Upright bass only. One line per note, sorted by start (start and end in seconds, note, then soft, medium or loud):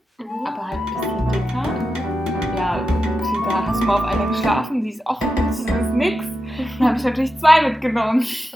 0.72 1.15 D2 medium
1.18 1.62 B1 medium
1.65 2.36 E2 medium
2.42 2.71 A1 medium
2.73 2.87 C#2 medium
2.88 3.60 D2 medium
3.66 4.09 A1 medium
4.13 4.42 D2 medium
4.44 4.55 D2 medium
5.21 5.33 D2 medium
5.37 5.48 D2 medium
5.68 8.11 D2 medium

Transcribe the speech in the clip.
Mhm. aber halt ein bisschen dicker. Mhm. Ja, da hast du mal auf einer geschlafen, die ist auch, das ist nix. Dann habe ich natürlich zwei mitgenommen.